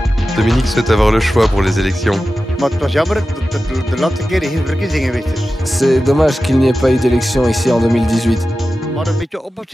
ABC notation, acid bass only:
X:1
M:4/4
L:1/16
Q:"Swing 16ths" 1/4=130
K:Fm
V:1 name="Acid bass" clef=bass
F,, F,, F, F,, A,, E,, F, F,, F,, C, E,, F,, F,, E,, A,, F,,, | F,, F,, F, F,, A,, E,, F, F,, F,, C, E,, F,, F,, E,, A,, F,,, | F,, F,, F, F,, A,, E,, F, F,, F,, C, E,, F,, F,, E,, A,, F,,, | F,, F,, F, F,, A,, E,, F, F,, F,, C, E,, F,, F,, E,, A,, F,,, |
F,, F,, F, F,, A,, E,, F, F,, F,, C, F,, B,, E, F,, A,, F,, |]